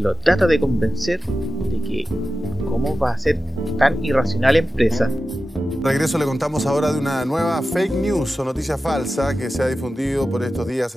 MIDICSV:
0, 0, Header, 1, 4, 480
1, 0, Start_track
1, 0, Key_signature, -2, "minor"
1, 0, Tempo, 661521
1, 210, Time_signature, 4, 2, 24, 8
1, 7762, End_track
2, 0, Start_track
2, 0, Title_t, "Tine electric piano"
2, 0, Program_c, 0, 4
2, 219, Note_on_c, 0, 55, 69
2, 220, Note_on_c, 0, 58, 69
2, 225, Note_on_c, 0, 65, 61
2, 226, Note_on_c, 0, 62, 66
2, 226, Note_on_c, 0, 69, 81
2, 784, Note_off_c, 0, 55, 0
2, 784, Note_off_c, 0, 58, 0
2, 787, Note_off_c, 0, 62, 0
2, 787, Note_off_c, 0, 65, 0
2, 787, Note_off_c, 0, 69, 0
2, 924, Note_on_c, 0, 55, 80
2, 926, Note_on_c, 0, 65, 69
2, 928, Note_on_c, 0, 58, 72
2, 930, Note_on_c, 0, 67, 78
2, 932, Note_on_c, 0, 62, 66
2, 1400, Note_off_c, 0, 55, 0
2, 1401, Note_off_c, 0, 65, 0
2, 1402, Note_off_c, 0, 58, 0
2, 1403, Note_off_c, 0, 67, 0
2, 1404, Note_off_c, 0, 62, 0
2, 1529, Note_on_c, 0, 55, 68
2, 1531, Note_on_c, 0, 58, 63
2, 1536, Note_on_c, 0, 62, 63
2, 1536, Note_on_c, 0, 65, 67
2, 1539, Note_on_c, 0, 69, 80
2, 1813, Note_off_c, 0, 55, 0
2, 1814, Note_off_c, 0, 58, 0
2, 1817, Note_off_c, 0, 62, 0
2, 1817, Note_off_c, 0, 65, 0
2, 1818, Note_off_c, 0, 69, 0
2, 1883, Note_on_c, 0, 55, 75
2, 1884, Note_on_c, 0, 58, 66
2, 1888, Note_on_c, 0, 65, 63
2, 1889, Note_on_c, 0, 62, 67
2, 1893, Note_on_c, 0, 67, 85
2, 2126, Note_off_c, 0, 55, 0
2, 2127, Note_off_c, 0, 58, 0
2, 2128, Note_off_c, 0, 65, 0
2, 2129, Note_off_c, 0, 62, 0
2, 2131, Note_off_c, 0, 67, 0
2, 2586, Note_on_c, 0, 55, 85
2, 2591, Note_on_c, 0, 58, 76
2, 2595, Note_on_c, 0, 69, 94
2, 2597, Note_on_c, 0, 62, 71
2, 2599, Note_on_c, 0, 64, 71
2, 3356, Note_off_c, 0, 55, 0
2, 3358, Note_off_c, 0, 58, 0
2, 3360, Note_off_c, 0, 69, 0
2, 3361, Note_off_c, 0, 62, 0
2, 3362, Note_off_c, 0, 64, 0
2, 3568, Note_on_c, 0, 55, 68
2, 3568, Note_on_c, 0, 58, 57
2, 3569, Note_on_c, 0, 62, 62
2, 3572, Note_on_c, 0, 64, 60
2, 3576, Note_on_c, 0, 67, 73
2, 3949, Note_off_c, 0, 55, 0
2, 3949, Note_off_c, 0, 58, 0
2, 3949, Note_off_c, 0, 62, 0
2, 3951, Note_off_c, 0, 64, 0
2, 3953, Note_off_c, 0, 67, 0
2, 4038, Note_on_c, 0, 55, 73
2, 4038, Note_on_c, 0, 60, 72
2, 4044, Note_on_c, 0, 64, 68
2, 4045, Note_on_c, 0, 69, 82
2, 4047, Note_on_c, 0, 65, 67
2, 4613, Note_off_c, 0, 55, 0
2, 4613, Note_off_c, 0, 60, 0
2, 4616, Note_off_c, 0, 64, 0
2, 4617, Note_off_c, 0, 69, 0
2, 4618, Note_off_c, 0, 65, 0
2, 4761, Note_on_c, 0, 64, 71
2, 4762, Note_on_c, 0, 55, 78
2, 4762, Note_on_c, 0, 65, 76
2, 4764, Note_on_c, 0, 60, 70
2, 4769, Note_on_c, 0, 69, 83
2, 5239, Note_off_c, 0, 55, 0
2, 5239, Note_off_c, 0, 64, 0
2, 5239, Note_off_c, 0, 65, 0
2, 5241, Note_off_c, 0, 60, 0
2, 5243, Note_off_c, 0, 69, 0
2, 5373, Note_on_c, 0, 55, 75
2, 5374, Note_on_c, 0, 60, 69
2, 5378, Note_on_c, 0, 64, 71
2, 5381, Note_on_c, 0, 65, 63
2, 5382, Note_on_c, 0, 67, 77
2, 5656, Note_off_c, 0, 55, 0
2, 5656, Note_off_c, 0, 60, 0
2, 5658, Note_off_c, 0, 64, 0
2, 5660, Note_off_c, 0, 65, 0
2, 5660, Note_off_c, 0, 67, 0
2, 5722, Note_on_c, 0, 55, 79
2, 5727, Note_on_c, 0, 60, 70
2, 5731, Note_on_c, 0, 64, 70
2, 5733, Note_on_c, 0, 65, 68
2, 5734, Note_on_c, 0, 72, 83
2, 5966, Note_off_c, 0, 55, 0
2, 5968, Note_off_c, 0, 60, 0
2, 5970, Note_off_c, 0, 64, 0
2, 5972, Note_off_c, 0, 65, 0
2, 5972, Note_off_c, 0, 72, 0
2, 6432, Note_on_c, 0, 58, 75
2, 6435, Note_on_c, 0, 55, 79
2, 6438, Note_on_c, 0, 61, 73
2, 6442, Note_on_c, 0, 64, 73
2, 6442, Note_on_c, 0, 69, 88
2, 7201, Note_off_c, 0, 58, 0
2, 7202, Note_off_c, 0, 55, 0
2, 7203, Note_off_c, 0, 61, 0
2, 7205, Note_off_c, 0, 64, 0
2, 7206, Note_off_c, 0, 69, 0
2, 7398, Note_on_c, 0, 61, 59
2, 7399, Note_on_c, 0, 58, 60
2, 7400, Note_on_c, 0, 55, 61
2, 7404, Note_on_c, 0, 64, 60
2, 7408, Note_on_c, 0, 70, 75
2, 7762, Note_off_c, 0, 55, 0
2, 7762, Note_off_c, 0, 58, 0
2, 7762, Note_off_c, 0, 61, 0
2, 7762, Note_off_c, 0, 64, 0
2, 7762, Note_off_c, 0, 70, 0
2, 7762, End_track
3, 0, Start_track
3, 0, Title_t, "Fingered electric bass"
3, 0, Program_c, 1, 33
3, 217, Note_on_c, 1, 31, 82
3, 320, Note_off_c, 1, 31, 0
3, 457, Note_on_c, 1, 34, 70
3, 662, Note_off_c, 1, 34, 0
3, 929, Note_on_c, 1, 36, 70
3, 1035, Note_off_c, 1, 36, 0
3, 1165, Note_on_c, 1, 34, 78
3, 1272, Note_off_c, 1, 34, 0
3, 1528, Note_on_c, 1, 34, 68
3, 1632, Note_off_c, 1, 34, 0
3, 1768, Note_on_c, 1, 43, 64
3, 1871, Note_off_c, 1, 43, 0
3, 1885, Note_on_c, 1, 34, 83
3, 2128, Note_off_c, 1, 34, 0
3, 2128, Note_on_c, 1, 36, 84
3, 2234, Note_off_c, 1, 36, 0
3, 2360, Note_on_c, 1, 40, 76
3, 2678, Note_off_c, 1, 40, 0
3, 2844, Note_on_c, 1, 34, 70
3, 2952, Note_off_c, 1, 34, 0
3, 3081, Note_on_c, 1, 43, 83
3, 3292, Note_off_c, 1, 43, 0
3, 3441, Note_on_c, 1, 36, 65
3, 3561, Note_on_c, 1, 48, 82
3, 3572, Note_off_c, 1, 36, 0
3, 3878, Note_off_c, 1, 48, 0
3, 4030, Note_on_c, 1, 41, 88
3, 4144, Note_off_c, 1, 41, 0
3, 4276, Note_on_c, 1, 45, 77
3, 4490, Note_off_c, 1, 45, 0
3, 4765, Note_on_c, 1, 45, 77
3, 4872, Note_off_c, 1, 45, 0
3, 4987, Note_on_c, 1, 45, 83
3, 5103, Note_off_c, 1, 45, 0
3, 5356, Note_on_c, 1, 45, 71
3, 5465, Note_off_c, 1, 45, 0
3, 5602, Note_on_c, 1, 53, 75
3, 5708, Note_off_c, 1, 53, 0
3, 5720, Note_on_c, 1, 34, 83
3, 5964, Note_off_c, 1, 34, 0
3, 5964, Note_on_c, 1, 33, 84
3, 6072, Note_off_c, 1, 33, 0
3, 6206, Note_on_c, 1, 37, 79
3, 6522, Note_off_c, 1, 37, 0
3, 6686, Note_on_c, 1, 31, 70
3, 6794, Note_off_c, 1, 31, 0
3, 6926, Note_on_c, 1, 40, 79
3, 7136, Note_off_c, 1, 40, 0
3, 7290, Note_on_c, 1, 33, 66
3, 7410, Note_off_c, 1, 33, 0
3, 7413, Note_on_c, 1, 43, 74
3, 7629, Note_off_c, 1, 43, 0
3, 7656, Note_on_c, 1, 40, 79
3, 7762, Note_off_c, 1, 40, 0
3, 7762, End_track
4, 0, Start_track
4, 0, Title_t, "Muted fingered electric bass strokes"
4, 338, Note_on_c, 9, 29, 31
4, 411, Note_off_c, 9, 29, 0
4, 1058, Note_on_c, 9, 29, 31
4, 1130, Note_off_c, 9, 29, 0
4, 1404, Note_on_c, 9, 29, 30
4, 1477, Note_off_c, 9, 29, 0
4, 1649, Note_on_c, 9, 29, 31
4, 1722, Note_off_c, 9, 29, 0
4, 2732, Note_on_c, 9, 29, 30
4, 2804, Note_off_c, 9, 29, 0
4, 2965, Note_on_c, 9, 29, 32
4, 3037, Note_off_c, 9, 29, 0
4, 3931, Note_on_c, 9, 29, 31
4, 4004, Note_off_c, 9, 29, 0
4, 4166, Note_on_c, 9, 29, 30
4, 4239, Note_off_c, 9, 29, 0
4, 4880, Note_on_c, 9, 29, 29
4, 4952, Note_off_c, 9, 29, 0
4, 5232, Note_on_c, 9, 29, 34
4, 5304, Note_off_c, 9, 29, 0
4, 5469, Note_on_c, 9, 29, 32
4, 5542, Note_off_c, 9, 29, 0
4, 6570, Note_on_c, 9, 29, 32
4, 6642, Note_off_c, 9, 29, 0
4, 6815, Note_on_c, 9, 29, 29
4, 6887, Note_off_c, 9, 29, 0
4, 7762, End_track
0, 0, End_of_file